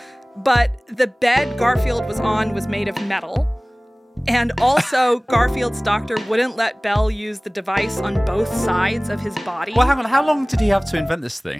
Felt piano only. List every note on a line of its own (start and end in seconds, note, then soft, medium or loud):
0.00 1.68 C4 medium
0.00 1.70 E4 medium
0.00 1.72 F4 medium
0.00 1.34 G4 medium
1.38 1.58 A4 soft
1.38 1.58 D5 medium
1.59 1.75 G4 medium
1.59 1.75 C5 medium
1.75 1.97 A4 medium
1.75 1.97 E5 medium
1.98 2.36 C5 soft
1.98 2.36 F5 medium
2.11 2.21 A3 medium
2.15 5.33 A#3 medium
2.15 5.27 C4 medium
2.20 5.33 F4 medium
2.20 5.35 A4 medium
5.28 8.08 C4 medium
5.28 7.70 E4 medium
5.37 7.72 F4 medium
5.41 7.74 G4 medium
7.76 7.98 E4 soft
7.76 7.97 A4 medium
7.97 8.14 G4 medium
7.97 8.14 C5 medium
8.16 8.37 A4 medium
8.16 8.37 E5 medium
8.39 8.61 A4 soft
8.39 8.77 D5 medium
8.51 11.11 A#3 medium
8.55 11.11 C4 medium
8.55 10.93 F4 medium
8.63 10.95 A4 medium
9.73 10.11 A5 medium
10.15 10.52 G5 medium
10.57 10.93 F5 medium
10.97 11.11 E5 medium